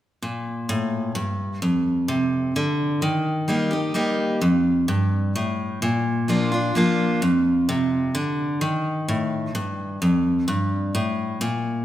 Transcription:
0.22 A#2
0.69 A2
1.15 G2
1.62 F2
2.08 C3
2.56 D3
3.02 D#3
3.48 G3 A#3 D#4 G4
3.71 D#4 G4
3.94 G3 A#3 D#4 G4
4.41 F2
4.88 G2
5.36 A2
5.82 A#2
6.28 F3 A#3 D4 F4
6.52 D4 F4
6.75 F3 A#3 D4 F4
7.22 F2
7.69 C3
8.15 D3
8.61 D#3
9.08 A2
9.55 G2
10.02 F2
10.48 G2
10.95 A2
11.41 A#2

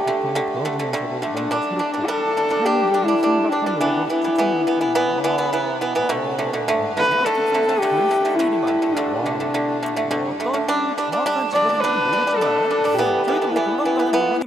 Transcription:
Already playing: G4
0.07 D3 A3
0.35 D3 A3
0.65 D3 A3
0.79 D3 A3
0.93 D3 A3
1.20 D3 A3 D4
1.37 D3 A3
1.51 G3 D4
1.79 G3 D4
1.94 G3 D4
2.06 G3 D4 A4
2.37 G3 D4
2.50 G3 D4
2.65 G3 D4 G4
2.94 G3 D4
3.05 G3 D4 E4
3.23 G3 D4
3.49 G3 D4
3.66 G3 D4
3.79 E3 B3 D4
4.10 E3 B3 E4
4.24 E3 B3
4.38 E3 B3
4.67 E3 B3
4.81 E3 B3
4.95 E3 B3
5.24 E3 B3
5.38 E3 B3
5.53 E3 B3
5.81 E3 B3
5.95 E3 B3
6.09 D3 A3
6.39 D3 A3
6.53 D3 A3
6.68 D3 A3
6.97 D3 A3 B4
7.11 D3 A3
7.25 D3 A3 A4
7.54 D3 A3
7.69 D3 A3
7.80 D3 A3 G4
8.11 D3 A3
8.25 D3 A3
8.35 E4
8.39 D3 A3
8.67 D3 A3
8.82 D3 A3
8.94 D3 A3 D4
9.23 D3 A3 D4
9.40 D3 A3
9.54 D3 A3
9.83 D3 A3
9.96 D3 A3
10.11 D3 A3
10.40 D3 A3
10.54 D3 A3
10.68 G3 D4
10.98 G3 D4
11.12 G3 D4
11.26 G3 D4
11.52 G3 D4 D5
11.69 G3 D4
11.80 G3 B4
11.84 D4
12.13 G3 D4
12.27 G3 D4
12.36 A4
12.41 G3 D4
12.70 G3 D4
12.84 G3 D4
12.94 G4
12.98 E3 B3
13.28 E3 B3
13.41 E3 B3
13.51 E4
13.56 E3 B3
13.81 E4
13.85 E3 B3
13.99 E3 B3
14.13 E3 B3

